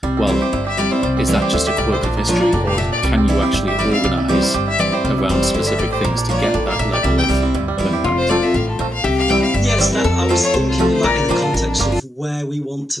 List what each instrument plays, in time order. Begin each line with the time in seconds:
0.03 upright bass C2, steel-string acoustic guitar C3, five-string banjo G3
0.17 five-string banjo C4
0.27 steel-string acoustic guitar E3 G3 C4 E4, five-string banjo E4, fiddle C5
0.41 steel-string acoustic guitar C4 E4, five-string banjo G4
0.53 upright bass G1, steel-string acoustic guitar G2, five-string banjo E4
0.66 five-string banjo G4, fiddle E5
0.77 steel-string acoustic guitar E3 G3 C4 E4, five-string banjo G3, fiddle D5
0.91 steel-string acoustic guitar C4 E4, five-string banjo E4, fiddle C5
1.03 upright bass C2, steel-string acoustic guitar C3, five-string banjo G3
1.17 five-string banjo C4
1.27 steel-string acoustic guitar E3 G3 C4 E4, five-string banjo E4, fiddle C5
1.42 five-string banjo G4
1.53 upright bass D2, steel-string acoustic guitar D3, five-string banjo E4
1.66 five-string banjo G4, fiddle E5
1.78 upright bass C2, steel-string acoustic guitar A2, five-string banjo G3, fiddle D5
1.92 five-string banjo E4, fiddle C5
2.03 upright bass A#1, steel-string acoustic guitar A#2, five-string banjo D4
2.17 five-string banjo A#3
2.27 steel-string acoustic guitar F3 A#3 D4 F4, five-string banjo D4, fiddle D5
2.40 five-string banjo A#3, steel-string acoustic guitar D4 F4
2.53 upright bass F1, steel-string acoustic guitar A2, five-string banjo D4
2.66 five-string banjo G4, fiddle F5
2.78 steel-string acoustic guitar A#2, five-string banjo D4, fiddle E5
2.92 five-string banjo D4, fiddle D5
3.03 upright bass C2, steel-string acoustic guitar C3, five-string banjo G3
3.17 five-string banjo C4
3.28 steel-string acoustic guitar E3 G3 C4 E4, five-string banjo E4
3.42 steel-string acoustic guitar C4 E4, five-string banjo G4
3.53 upright bass G1, steel-string acoustic guitar G2, five-string banjo E4
3.68 five-string banjo G4, fiddle E5
3.79 steel-string acoustic guitar E3 G3 C4 E4, five-string banjo G3, fiddle D5
3.92 steel-string acoustic guitar C4 E4, five-string banjo E4, fiddle F5
4.04 upright bass C2, steel-string acoustic guitar C3, five-string banjo G3
4.17 five-string banjo E4
4.28 steel-string acoustic guitar E3 G3 C4 E4, five-string banjo G4, fiddle C5
4.42 five-string banjo G3, steel-string acoustic guitar C4 E4
4.54 upright bass G1, steel-string acoustic guitar G2, five-string banjo G4
4.68 five-string banjo E4, fiddle E5
4.79 steel-string acoustic guitar E3 G3 C4 E4, five-string banjo C4, fiddle D5
4.92 steel-string acoustic guitar C4 E4, five-string banjo G4, fiddle C5
5.04 upright bass C2, steel-string acoustic guitar C3, five-string banjo G3
5.18 five-string banjo E4
5.29 upright bass F1, steel-string acoustic guitar E3 G3 C4 E4, five-string banjo G3, fiddle C5
5.43 five-string banjo C4
5.54 upright bass G1, steel-string acoustic guitar D3, five-string banjo E4
5.67 five-string banjo G3, fiddle E5
5.79 upright bass A1, steel-string acoustic guitar A2, five-string banjo E4, fiddle D5
5.92 five-string banjo G4, fiddle C5
6.04 upright bass A#1, steel-string acoustic guitar A#2, five-string banjo A#3
6.18 five-string banjo D4
6.29 steel-string acoustic guitar F3 A#3 D4 F4, five-string banjo A#3, fiddle D5
6.42 five-string banjo D4, steel-string acoustic guitar D4 F4
6.54 upright bass A1, steel-string acoustic guitar A2, five-string banjo D4
6.68 five-string banjo A#3, fiddle F5
6.79 upright bass A#1, steel-string acoustic guitar A#2, five-string banjo D4, fiddle E5
6.92 five-string banjo G4, fiddle D5
7.03 upright bass C2, steel-string acoustic guitar C3, five-string banjo G3, fiddle E5
7.18 five-string banjo E4, fiddle G5
7.28 upright bass C2, steel-string acoustic guitar E3 G3 C4 E4, five-string banjo G3
7.42 five-string banjo C4, steel-string acoustic guitar C4 E4
7.54 upright bass D2, steel-string acoustic guitar G2, five-string banjo E4
7.68 five-string banjo G3
7.78 upright bass E2, steel-string acoustic guitar E3 G3 C4 E4, five-string banjo E4
7.92 steel-string acoustic guitar C4 E4, five-string banjo G4
8.04 upright bass F1, steel-string acoustic guitar F2, resonator guitar played with a steel bar F4
8.18 fiddle C5
8.29 steel-string acoustic guitar F3 A3 C4 F4, five-string banjo A3 C4 F4, fiddle D5
8.42 steel-string acoustic guitar C4 F4, fiddle E5
8.54 upright bass A1, steel-string acoustic guitar A2, fiddle F5
8.69 fiddle A4
8.79 upright bass A#1, steel-string acoustic guitar A#2, five-string banjo A3 C4 F4, fiddle C5
8.93 fiddle F5
9.04 upright bass C2, steel-string acoustic guitar C3, resonator guitar played with a steel bar G4, fiddle E5
9.18 fiddle F5
9.28 steel-string acoustic guitar E3 G3 C4 E4, five-string banjo G3 C4 E4, fiddle G5
9.42 steel-string acoustic guitar C4 E4, fiddle F5
9.54 upright bass G1, steel-string acoustic guitar G2, fiddle E5
9.67 fiddle D5
9.79 steel-string acoustic guitar E3 G3 C4 E4, five-string banjo G3 C4 E4, fiddle C5
9.91 steel-string acoustic guitar C4 E4, fiddle A#4
10.04 upright bass F2, steel-string acoustic guitar F2, resonator guitar played with a steel bar A4, fiddle A4
10.17 fiddle A#4
10.29 steel-string acoustic guitar F3 A3 C4 F4, five-string banjo A3 C4 F4, fiddle C5
10.42 fiddle C#5
10.54 upright bass C2, steel-string acoustic guitar C3, fiddle C5
10.68 fiddle F4
10.78 steel-string acoustic guitar F3 A3 C4 F4, five-string banjo A3 C4 F4, fiddle A4
10.92 fiddle C5
11.03 upright bass A#1, steel-string acoustic guitar A#2, resonator guitar played with a steel bar A#4, fiddle D5
11.29 upright bass A#1, steel-string acoustic guitar F3 A#3 D4 F4, five-string banjo A#3 D4, fiddle C5
11.42 steel-string acoustic guitar D4 F4, fiddle A4
11.53 upright bass A1, steel-string acoustic guitar F2, fiddle A#4
11.67 fiddle D4
11.78 upright bass G1, steel-string acoustic guitar F3 A#3 D4 F4, five-string banjo A#3 D4, fiddle F4
11.92 steel-string acoustic guitar D4 F4, fiddle A4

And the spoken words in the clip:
well, is that just a quirk of history or can you actually organize around specific things to get that level of, of impact? Yes, that I was thinking of that in the context of where we want to